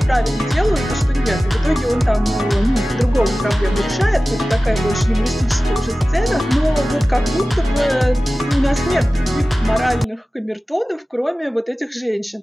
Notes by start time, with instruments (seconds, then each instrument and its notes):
0.00 fingered electric bass C#2, clean electric guitar E3 B3 D#4 G#4, analog polysynth E3 B3 D#4 G#4, string machine E3 D#5 B5, kick, closed hi-hat, cabasa
0.15 closed hi-hat, cabasa
0.25 fingered electric bass C#3, clean electric guitar E3 B3 D#4 G#4, open hi-hat, cabasa
0.40 fingered electric bass C#3, analog polysynth B3 D#4 E4 G#4, closed hi-hat, cabasa, high woodblock
0.50 fingered electric bass C#2, clean electric guitar E3 B3 D#4 G#4, kick, clap, closed hi-hat, cabasa
0.65 closed hi-hat, cabasa
0.75 fingered electric bass E1, clean electric guitar E3 B3 D#4 G#4, analog polysynth B3 D#4 F#4 G#4, string machine G#5, open hi-hat, cabasa
0.89 fingered electric bass E1, horn section C#3 C#4, clean electric guitar B3 D#4 G#4, closed hi-hat, cabasa
1.01 fingered electric bass E2, kick, closed hi-hat, cabasa
1.14 analog polysynth B3 D#4 F#4 G#4, clean electric guitar B3 D#4 G#4, closed hi-hat, cabasa
1.25 fingered electric bass E1, clean electric guitar E3 B3 D#4 G#4, horn section F#3 F#4, open hi-hat, cabasa
1.40 fingered electric bass E1, kick, closed hi-hat, cabasa
1.50 fingered electric bass E2, clean electric guitar E3 B3 D#4 G#4, kick, clap, closed hi-hat, cabasa
1.65 analog polysynth B3 D#4 F#4 G#4, closed hi-hat, cabasa
1.75 fingered electric bass E1, clean electric guitar E3 B3 D#4 G#4, open hi-hat, cabasa, high woodblock
1.89 fingered electric bass E1, clean electric guitar B3 D#4 G#4, closed hi-hat, cabasa
2.01 analog polysynth B3 C#4 E4 F#4, clean electric guitar B3 C#4 F#4, string machine F#4 C#5 B5, kick, closed hi-hat, cabasa
2.15 closed hi-hat, cabasa
2.25 fingered electric bass A2, clean electric guitar E3 B3 C#4 F#4, open hi-hat, cabasa
2.39 fingered electric bass A2, analog polysynth B3 C#4 E4 F#4, closed hi-hat, cabasa, high woodblock
2.50 fingered electric bass A1, clean electric guitar E3 C#4 F#4, kick, clap, closed hi-hat, cabasa
2.64 clean electric guitar B3 C#4 F#4, closed hi-hat, cabasa
2.75 fingered electric bass B2, clean electric guitar D#3 A3 C#4 G#4, analog polysynth A3 C#4 D#4 G#4, string machine A3 D#4 G#5, open hi-hat, cabasa
2.90 fingered electric bass B2, closed hi-hat, cabasa
3.01 fingered electric bass B1, kick, closed hi-hat, cabasa
3.14 analog polysynth A3 C#4 D#4 G#4, clean electric guitar A3 C#4 G#4, closed hi-hat, cabasa
3.25 fingered electric bass B2, clean electric guitar D#3 A3 C#4 G#4, open hi-hat, cabasa
3.40 fingered electric bass B2, closed hi-hat, cabasa, high woodblock
3.50 fingered electric bass B1, clean electric guitar D#3, kick, clap, closed hi-hat, cabasa
3.64 analog polysynth A3 C#4 D#4 G#4, closed hi-hat, cabasa
3.75 fingered electric bass B2, clean electric guitar D#3 A3 C#4 G#4, horn section D#3 D#4, open hi-hat, cabasa
3.89 fingered electric bass B2, clean electric guitar A3 C#4 G#4, closed hi-hat, cabasa
4.00 fingered electric bass C#2, clean electric guitar E3 B3 D#4 G#4, string machine E3 D#5 B5, analog polysynth E3 B3 D#4 G#4, kick, closed hi-hat, cabasa
4.15 closed hi-hat, cabasa
4.25 fingered electric bass C#3, clean electric guitar E3 B3 D#4 G#4, open hi-hat, cabasa
4.39 fingered electric bass C#3, analog polysynth B3 D#4 E4 G#4, closed hi-hat, cabasa, high woodblock
4.51 fingered electric bass C#2, clean electric guitar B3 D#4 G#4, kick, clap, closed hi-hat, cabasa
4.65 closed hi-hat, cabasa
4.75 fingered electric bass E1, clean electric guitar E3 B3 D#4 G#4, horn section F#3 F#4, analog polysynth B3 D#4 F#4 G#4, string machine G#5, open hi-hat, cabasa
4.89 fingered electric bass E1, horn section F#3 F#4, clean electric guitar B3 D#4 G#4, closed hi-hat, cabasa
5.01 fingered electric bass E2, kick, closed hi-hat, cabasa
5.14 analog polysynth B3 D#4 F#4 G#4, clean electric guitar B3 D#4 G#4, closed hi-hat, cabasa
5.25 fingered electric bass E1, clean electric guitar E3 B3 D#4 G#4, open hi-hat, cabasa
5.40 fingered electric bass E1, kick, closed hi-hat, cabasa
5.50 fingered electric bass E2, clean electric guitar E3 B3 D#4 G#4, kick, clap, closed hi-hat, cabasa
5.64 analog polysynth B3 D#4 F#4 G#4, closed hi-hat, cabasa
5.75 fingered electric bass E1, clean electric guitar E3 B3 D#4 G#4, open hi-hat, cabasa, high woodblock
5.89 fingered electric bass E1, clean electric guitar B3 D#4 G#4, closed hi-hat, cabasa
6.00 fingered electric bass A1, clean electric guitar E3 B3 C#4 F#4, analog polysynth B3 C#4 E4 F#4, string machine F#4 C#5 B5, kick, closed hi-hat, cabasa
6.15 closed hi-hat, cabasa
6.25 fingered electric bass A2, clean electric guitar E3 B3 C#4 F#4, open hi-hat, cabasa
6.39 fingered electric bass A2, analog polysynth B3 C#4 E4 F#4, closed hi-hat, cabasa, high woodblock
6.51 fingered electric bass A1, clean electric guitar B3 C#4 F#4, kick, clap, closed hi-hat, cabasa
6.64 clean electric guitar B3 C#4 F#4, closed hi-hat, cabasa
6.75 fingered electric bass B2, clean electric guitar D#3 A3 C#4 G#4, analog polysynth A3 C#4 D#4 G#4, string machine A3 D#4 G#5, open hi-hat, cabasa
6.89 fingered electric bass B2, clean electric guitar A3 C#4 G#4, closed hi-hat, cabasa
7.01 fingered electric bass B1, kick, closed hi-hat, cabasa
7.14 analog polysynth A3 C#4 D#4 G#4, clean electric guitar A3 C#4 G#4, closed hi-hat, cabasa
7.25 fingered electric bass B2, clean electric guitar D#3 A3 C#4 G#4, open hi-hat, cabasa
7.40 fingered electric bass B2, closed hi-hat, cabasa, high woodblock
7.50 fingered electric bass B1, clean electric guitar D#3 A3 C#4 G#4, kick, clap, closed hi-hat, cabasa
7.64 analog polysynth A3 C#4 D#4 G#4, closed hi-hat, cabasa
7.75 fingered electric bass B2, clean electric guitar D#3 A3 C#4 G#4, horn section D#3 D#4, open hi-hat, cabasa
7.89 fingered electric bass B2, clean electric guitar A3 C#4 G#4, closed hi-hat, cabasa
8.00 fingered electric bass C#2, clean electric guitar E3 B3 D#4 G#4, analog polysynth E3 B3 D#4 G#4, string machine E3 D#5 B5, kick, closed hi-hat, cabasa
8.15 closed hi-hat, cabasa
8.25 fingered electric bass C#3, clean electric guitar E3 B3 D#4 G#4, open hi-hat, cabasa
8.39 fingered electric bass C#3, analog polysynth B3 D#4 E4 G#4, closed hi-hat, cabasa, high woodblock
8.50 fingered electric bass C#2, clean electric guitar E3 D#4 G#4, kick, clap, closed hi-hat, cabasa
8.64 clean electric guitar B3 D#4 G#4, closed hi-hat, cabasa
8.75 fingered electric bass E1, clean electric guitar E3 B3 D#4 G#4, analog polysynth B3 D#4 F#4 G#4, string machine G#5, open hi-hat, cabasa
8.90 fingered electric bass E1, horn section C#3 C#4, closed hi-hat, cabasa
9.01 fingered electric bass E2, kick, closed hi-hat, cabasa
9.14 analog polysynth B3 D#4 F#4 G#4, clean electric guitar B3 D#4 G#4, closed hi-hat, cabasa
9.25 fingered electric bass E1, clean electric guitar E3 B3 D#4 G#4, horn section F#3 F#4, open hi-hat, cabasa
9.40 fingered electric bass E1, kick, closed hi-hat, cabasa
9.50 fingered electric bass E2, clean electric guitar E3 B3 D#4 G#4, kick, clap, closed hi-hat, cabasa
9.64 analog polysynth B3 D#4 F#4 G#4, closed hi-hat, cabasa
9.75 fingered electric bass E1, clean electric guitar E3 B3 D#4 G#4, open hi-hat, cabasa, high woodblock
9.89 fingered electric bass E1, clean electric guitar B3 D#4 G#4, closed hi-hat, cabasa
10.01 analog polysynth B3 C#4, string machine B5, kick